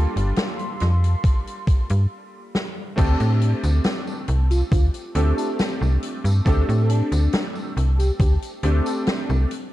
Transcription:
0.00 3.00 G3 medium
0.00 3.00 A#3 medium
0.00 2.97 D4 medium
0.00 3.00 F4 medium
0.00 2.94 G4 medium
0.00 2.99 A4 medium
0.00 2.94 F5 medium
0.00 2.94 C6 medium
0.16 0.33 G1 medium
0.16 closed hi-hat medium
0.36 snare loud
0.36 closed hi-hat medium
0.59 closed hi-hat medium
0.80 1.15 F2 medium
0.80 snare soft
0.80 closed hi-hat medium
1.04 closed hi-hat medium
1.24 kick loud
1.24 closed hi-hat medium
1.47 closed hi-hat medium
1.67 kick loud
1.67 closed hi-hat medium
1.89 2.07 G2 medium
1.89 closed hi-hat medium
2.55 snare medium
2.96 3.16 D2 loud
2.96 5.09 A3 medium
2.96 5.10 C4 medium
2.96 5.10 D4 medium
2.96 5.10 G4 medium
2.96 5.11 A4 medium
2.96 kick loud
2.96 closed hi-hat medium
2.96 crash loud
2.96 tambourine soft
3.20 3.54 A2 loud
3.20 closed hi-hat medium
3.20 tambourine soft
3.41 closed hi-hat medium
3.63 3.80 D2 medium
3.63 closed hi-hat medium
3.63 tambourine medium
3.84 snare loud
3.84 closed hi-hat medium
3.84 tambourine soft
4.07 tambourine soft
4.28 4.63 C2 medium
4.28 closed hi-hat medium
4.50 4.64 F4 medium
4.50 closed hi-hat medium
4.50 tambourine medium
4.72 4.89 D2 medium
4.72 4.86 F4 medium
4.72 kick loud
4.72 closed hi-hat medium
4.72 tambourine soft
4.94 closed hi-hat medium
4.94 tambourine soft
5.15 5.33 D2 loud
5.15 5.51 A3 medium
5.15 5.51 C4 medium
5.15 5.52 D4 medium
5.15 5.52 G4 medium
5.15 5.52 A4 medium
5.15 closed hi-hat medium
5.38 closed hi-hat medium
5.38 tambourine medium
5.59 snare loud
5.59 closed hi-hat medium
5.59 tambourine soft
5.81 5.98 C2 loud
5.81 tambourine soft
6.03 closed hi-hat medium
6.24 6.41 G2 medium
6.24 closed hi-hat medium
6.24 tambourine medium
6.45 6.64 D2 loud
6.45 8.58 A3 medium
6.45 8.58 C4 medium
6.45 8.59 D4 medium
6.45 8.59 G4 medium
6.45 8.59 A4 medium
6.45 kick loud
6.45 closed hi-hat medium
6.45 tambourine soft
6.69 7.02 A2 loud
6.69 closed hi-hat medium
6.69 tambourine soft
6.89 7.42 D4 loud
6.89 closed hi-hat loud
7.12 7.28 D2 medium
7.12 closed hi-hat medium
7.12 tambourine medium
7.33 snare loud
7.33 closed hi-hat medium
7.33 tambourine soft
7.55 tambourine soft
7.77 8.11 C2 medium
7.77 closed hi-hat medium
7.98 8.12 G4 medium
7.98 closed hi-hat medium
7.98 tambourine medium
8.20 8.37 D2 medium
8.20 8.34 G4 medium
8.20 kick loud
8.20 closed hi-hat loud
8.20 tambourine soft
8.42 closed hi-hat medium
8.42 tambourine soft
8.63 8.81 D2 loud
8.63 9.00 A3 medium
8.63 9.00 C4 medium
8.63 9.00 D4 medium
8.63 9.00 G4 medium
8.63 9.00 A4 medium
8.63 closed hi-hat medium
8.86 closed hi-hat medium
8.86 tambourine medium
9.07 snare loud
9.07 closed hi-hat medium
9.07 tambourine soft
9.30 9.46 C2 loud
9.30 tambourine soft
9.51 closed hi-hat medium

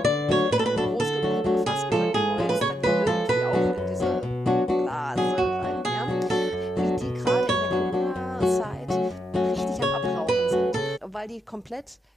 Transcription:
0.05 0.40 D3 medium
0.05 0.28 D5 loud
0.29 0.46 F#3 medium
0.29 0.46 A3 medium
0.29 0.46 D4 medium
0.29 0.47 F#4 medium
0.29 0.52 C#5 loud
0.51 0.87 A2 medium
0.51 0.59 B4 loud
0.59 0.65 A4 medium
0.66 0.77 B4 loud
0.76 0.93 F#3 medium
0.76 0.93 A3 medium
0.76 0.93 D4 medium
0.76 0.94 F#4 medium
0.76 0.83 A4 medium
1.00 1.34 D3 medium
1.00 1.66 A4 loud
1.23 1.39 F#3 medium
1.23 1.39 A3 medium
1.23 1.39 D4 medium
1.23 1.40 F#4 medium
1.44 1.61 F#3 medium
1.44 1.61 A3 medium
1.44 1.61 D4 medium
1.44 1.62 F#4 medium
1.66 2.03 C#3 medium
1.66 1.91 G#4 loud
1.92 2.08 F3 medium
1.92 2.08 G#3 medium
1.92 2.08 C#4 medium
1.92 2.09 F4 loud
1.92 2.14 A4 medium
2.14 2.50 G#2 medium
2.14 2.49 G#4 medium
2.38 2.55 F3 medium
2.38 2.55 G#3 medium
2.38 2.55 C#4 medium
2.38 2.56 F4 medium
2.49 2.61 B4 medium
2.61 2.96 C#3 medium
2.61 2.68 C#5 medium
2.83 3.01 F3 medium
2.83 3.01 G#3 medium
2.83 3.01 C#4 medium
2.83 3.02 F4 medium
2.83 3.06 B4 medium
3.06 3.22 F3 medium
3.06 3.23 G#3 medium
3.06 3.23 C#4 medium
3.06 3.24 F4 medium
3.06 3.29 A4 medium
3.29 3.64 B2 medium
3.29 4.43 B4 medium
3.53 3.70 F#3 medium
3.53 3.70 B3 medium
3.53 3.70 D4 medium
3.53 3.71 F#4 medium
3.78 4.12 F#2 medium
4.00 4.17 F#3 medium
4.00 4.17 B3 medium
4.00 4.17 D4 medium
4.00 4.18 F#4 medium
4.23 4.57 B2 medium
4.46 4.62 F#3 medium
4.46 4.63 B3 medium
4.46 4.63 D4 medium
4.46 4.63 F#4 medium
4.68 4.85 F#3 medium
4.68 4.85 B3 medium
4.68 4.85 D4 medium
4.68 4.85 F#4 medium
4.90 5.26 B2 medium
5.16 5.32 F#3 medium
5.16 5.33 B3 medium
5.16 5.33 D4 medium
5.16 5.33 F#4 medium
5.16 5.38 G#4 medium
5.38 5.74 F#2 medium
5.38 5.87 F#4 medium
5.63 5.79 F#3 medium
5.63 5.80 B3 soft
5.63 5.80 D4 soft
5.63 5.80 F#4 medium
5.85 6.20 B2 medium
5.85 6.30 G#4 medium
6.08 6.25 F#3 medium
6.08 6.26 B3 medium
6.08 6.26 D4 medium
6.08 6.26 F#4 medium
6.30 6.47 F#3 medium
6.30 6.47 B3 soft
6.30 6.48 D4 medium
6.30 6.48 F#4 soft
6.30 7.26 A4 medium
6.53 6.89 F#2 medium
6.77 6.94 F#3 medium
6.77 6.95 B3 medium
6.77 6.95 D4 medium
6.77 6.96 F#4 medium
7.01 7.37 B2 medium
7.25 7.42 F#3 medium
7.25 7.42 B3 medium
7.25 7.43 D4 medium
7.25 7.43 F#4 medium
7.25 7.48 B4 medium
7.49 7.84 F#2 medium
7.49 8.13 C#5 loud
7.71 7.88 F#3 medium
7.71 7.88 B3 medium
7.71 7.89 D4 medium
7.71 7.89 F#4 medium
7.93 8.10 F#3 medium
7.93 8.10 B3 soft
7.93 8.11 D4 soft
7.93 8.11 F#4 medium
8.16 8.52 F#2 medium
8.40 8.58 F#3 medium
8.40 8.59 A3 medium
8.40 8.59 C#4 medium
8.40 8.59 F#4 loud
8.64 9.01 C#3 medium
8.88 9.06 F#3 medium
8.88 9.06 A3 medium
8.88 9.06 C#4 medium
8.88 9.07 F#4 medium
9.10 9.46 F#2 medium
9.34 9.51 F#3 medium
9.34 9.52 A3 medium
9.34 9.52 C#4 medium
9.34 9.52 F#4 medium
9.56 9.74 F#3 medium
9.56 9.74 A3 medium
9.56 9.75 C#4 medium
9.56 9.75 F#4 medium
9.79 10.16 C#3 medium
9.79 10.28 C#5 medium
10.03 10.21 F#3 medium
10.03 10.21 A3 medium
10.03 10.22 C#4 medium
10.03 10.22 F#4 medium
10.27 10.64 F#2 medium
10.27 10.74 B4 loud
10.51 10.69 F#3 medium
10.51 10.69 A3 medium
10.51 10.70 C#4 medium
10.51 10.70 F#4 medium
10.74 10.98 C#3 medium
10.74 10.98 A4 medium

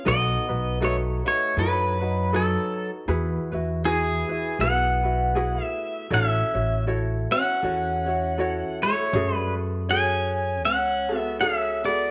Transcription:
0.05 0.34 B1 loud
0.05 0.78 B3 medium
0.05 0.49 D#4 medium
0.05 0.48 F#4 medium
0.05 0.48 A4 medium
0.05 0.47 B4 medium
0.05 0.79 D#5 medium
0.48 1.20 B1 medium
0.48 0.80 D#4 soft
0.48 0.81 F#4 soft
0.48 0.80 B4 medium
0.80 0.94 A3 medium
0.80 1.25 D#4 medium
0.80 1.25 F#4 medium
0.80 1.25 A4 medium
0.80 1.24 B4 medium
0.80 0.96 C#5 medium
1.25 1.55 A3 medium
1.25 1.57 D#4 soft
1.25 1.58 F#4 soft
1.25 1.57 B4 soft
1.25 1.59 C#5 medium
1.57 2.55 F#2 medium
1.57 2.29 F#3 medium
1.57 2.01 D#4 medium
1.57 2.00 F#4 medium
1.57 2.00 A4 medium
1.57 2.35 B4 medium
1.57 1.99 B4 medium
2.00 2.32 D#4 soft
2.00 2.32 F#4 soft
2.00 2.32 B4 soft
2.33 2.89 F#3 medium
2.33 3.08 D#4 medium
2.33 3.08 F#4 medium
2.33 3.08 A4 medium
2.33 2.90 A4 medium
2.33 3.07 B4 medium
3.08 3.37 E2 medium
3.08 3.52 E4 medium
3.08 3.52 F#4 medium
3.08 3.51 G#4 medium
3.08 3.50 B4 loud
3.52 4.22 E2 medium
3.52 3.84 E4 medium
3.52 3.84 F#4 medium
3.52 3.84 B4 medium
3.85 4.56 E3 medium
3.85 4.28 E4 medium
3.85 4.28 F#4 medium
3.85 4.28 G#4 medium
3.85 4.63 G#4 medium
3.85 4.27 B4 medium
4.29 4.60 E4 soft
4.29 4.60 F#4 soft
4.29 4.59 B4 medium
4.59 5.58 B1 medium
4.59 5.58 B3 medium
4.59 5.04 E4 medium
4.59 5.03 F#4 medium
4.59 5.03 G#4 medium
4.59 5.02 B4 medium
4.59 5.65 F#5 medium
5.03 5.35 E4 soft
5.03 5.35 F#4 soft
5.03 5.35 B4 soft
5.35 6.10 E4 medium
5.35 6.11 F#4 medium
5.35 6.11 G#4 medium
5.35 6.10 B4 medium
5.58 6.07 A3 medium
5.65 6.14 E5 medium
6.10 6.39 A1 medium
6.10 6.84 C#4 medium
6.10 6.55 E4 medium
6.10 6.54 F#4 medium
6.10 6.54 A4 medium
6.10 6.53 C#5 medium
6.10 6.84 E5 medium
6.54 7.25 A1 medium
6.54 6.86 E4 soft
6.54 6.86 F#4 soft
6.54 6.86 C#5 soft
6.87 7.31 E4 medium
6.87 7.31 F#4 medium
6.87 7.31 A4 medium
6.87 7.30 C#5 medium
7.31 8.78 C#4 medium
7.31 7.62 E4 soft
7.31 7.62 F#4 soft
7.31 7.63 C#5 medium
7.31 8.79 F#5 loud
7.62 8.61 E2 medium
7.62 8.06 E4 medium
7.62 8.06 F#4 medium
7.62 8.06 A4 medium
7.62 8.05 C#5 medium
8.06 8.38 E4 soft
8.06 8.38 F#4 soft
8.06 8.38 C#5 medium
8.38 9.14 E4 medium
8.38 9.14 F#4 medium
8.38 9.15 A4 medium
8.38 9.13 C#5 medium
8.82 9.35 A3 medium
8.82 9.35 C#5 medium
9.13 10.65 F#2 loud
9.13 9.88 F#4 medium
9.13 9.89 G#4 medium
9.13 9.90 A4 medium
9.13 9.88 C#5 medium
9.35 9.54 G3 medium
9.35 9.54 B4 medium
9.89 10.61 C#4 medium
9.89 11.09 F#4 medium
9.89 11.09 G#4 medium
9.89 11.08 A4 medium
9.89 11.08 C#5 medium
9.89 10.62 G#5 loud
10.65 12.10 C#2 medium
10.65 11.18 C#4 medium
10.65 11.18 F#5 loud
11.09 11.40 F#4 soft
11.09 11.40 G#4 soft
11.09 11.41 A4 medium
11.18 11.37 B3 medium
11.18 11.37 E5 loud
11.40 11.81 C#4 medium
11.40 11.85 F#4 medium
11.40 11.85 G#4 medium
11.40 11.84 A4 medium
11.40 11.84 C#5 medium
11.40 11.58 F5 medium
11.58 11.86 E5 medium
11.84 12.10 B3 medium
11.84 12.10 F#4 soft
11.84 12.10 G#4 soft
11.84 12.10 A4 medium
11.84 12.10 D5 medium

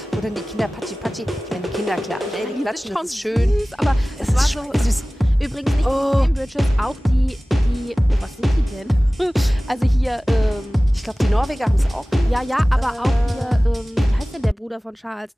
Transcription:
0.02 closed hi-hat medium
0.13 kick loud
0.13 snare medium
0.13 closed hi-hat medium
0.36 snare medium
0.36 open hi-hat loud
0.49 closed hi-hat medium
0.59 kick loud
0.59 snare medium
0.59 closed hi-hat medium
0.82 snare medium
0.82 open hi-hat loud
0.95 closed hi-hat medium
1.05 kick loud
1.05 snare medium
1.05 closed hi-hat medium
1.28 snare medium
1.28 open hi-hat loud
1.41 closed hi-hat medium
1.51 kick loud
1.51 snare medium
1.51 closed hi-hat medium
1.64 snare medium
1.74 snare medium
1.74 open hi-hat loud
1.87 snare medium
1.87 closed hi-hat soft
1.97 kick loud
1.97 snare medium
1.97 closed hi-hat medium
2.10 snare medium
2.21 snare loud
2.21 open hi-hat medium
2.33 snare medium
2.33 closed hi-hat medium
3.36 kick loud
3.36 closed hi-hat medium
3.36 crash loud
3.59 open hi-hat loud
3.72 closed hi-hat medium
3.82 kick loud
3.82 snare loud
3.82 closed hi-hat medium
4.05 open hi-hat medium
4.18 closed hi-hat medium
4.28 kick loud
4.28 closed hi-hat medium
4.41 snare soft
4.51 open hi-hat loud
4.64 closed hi-hat medium
4.74 kick loud
4.74 snare loud
4.74 closed hi-hat medium
4.98 open hi-hat medium
5.10 closed hi-hat medium
5.21 kick loud
5.21 closed hi-hat medium
5.44 open hi-hat loud
5.57 closed hi-hat medium
5.66 kick loud
5.66 snare loud
5.66 closed hi-hat medium
5.90 open hi-hat loud
6.03 closed hi-hat medium
6.13 kick loud
6.13 closed hi-hat medium
6.36 open hi-hat loud
6.49 closed hi-hat medium
6.59 kick loud
6.59 snare loud
6.59 closed hi-hat medium
6.82 open hi-hat loud
6.95 closed hi-hat medium
7.05 kick loud
7.05 closed hi-hat medium
7.28 open hi-hat loud
7.41 closed hi-hat medium
7.51 kick loud
7.51 snare loud
7.51 closed hi-hat medium
7.74 open hi-hat loud
7.87 closed hi-hat medium
7.97 kick loud
7.97 closed hi-hat medium
8.10 snare soft
8.20 open hi-hat loud
8.33 closed hi-hat medium
8.43 kick loud
8.43 snare loud
8.43 closed hi-hat medium
8.67 open hi-hat loud
8.79 closed hi-hat medium
8.90 kick loud
8.90 closed hi-hat medium
9.13 open hi-hat loud
9.26 closed hi-hat medium
9.36 kick loud
9.36 snare loud
9.36 closed hi-hat soft
9.59 open hi-hat loud
9.72 closed hi-hat medium
9.82 kick loud
9.82 closed hi-hat medium
10.05 open hi-hat loud
10.18 closed hi-hat medium
10.28 kick loud
10.28 snare loud
10.28 closed hi-hat medium
10.41 snare soft
10.51 open hi-hat loud
10.64 closed hi-hat medium
10.74 kick loud
10.74 closed hi-hat medium
10.74 shaker soft
10.87 shaker soft
10.97 open hi-hat loud
10.97 shaker medium
11.10 closed hi-hat medium
11.10 shaker soft
11.20 kick loud
11.20 snare loud
11.20 closed hi-hat soft
11.20 shaker soft
11.44 open hi-hat medium
11.44 shaker medium
11.56 closed hi-hat medium
11.56 shaker soft
11.67 kick loud
11.67 closed hi-hat medium
11.67 shaker soft
11.79 snare soft
11.90 open hi-hat loud
11.90 shaker medium
12.02 closed hi-hat medium
12.02 shaker soft
12.12 kick loud
12.12 snare loud
12.12 closed hi-hat medium
12.12 shaker soft
12.36 open hi-hat loud
12.36 shaker medium
12.49 closed hi-hat medium
12.49 shaker soft
12.59 kick loud
12.59 closed hi-hat medium
12.59 shaker soft
12.72 shaker soft
12.82 open hi-hat loud
12.82 shaker medium
12.95 closed hi-hat medium
12.95 shaker soft
13.05 kick loud
13.05 snare loud
13.05 closed hi-hat medium
13.05 shaker soft
13.28 open hi-hat medium
13.28 shaker medium
13.41 closed hi-hat medium
13.41 shaker soft
13.51 kick loud
13.51 closed hi-hat medium
13.51 shaker soft
13.74 open hi-hat loud
13.74 shaker medium
13.87 closed hi-hat medium
13.87 shaker soft
13.97 kick loud
13.97 snare loud
13.97 closed hi-hat medium
13.97 shaker soft
14.21 open hi-hat medium
14.21 shaker medium
14.33 closed hi-hat medium
14.33 shaker soft
14.44 kick loud
14.44 closed hi-hat medium
14.44 shaker soft

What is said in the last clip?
wo dann die Kinder Patschi Patschi, ich meine, die Kinder klar, ne, Ja, die, sind klatschen, schon das ist schön. Süß, aber es, Es war so. schweinesüß. Übrigens nicht Oh. die Cambridges, auch die, die. Oh, was sind die denn? also hier, ähm, Ich glaube, die Norweger haben es auch gemacht. ja, ja, aber Äh, auch hier, ähm, wie heißt denn der Bruder von Charles?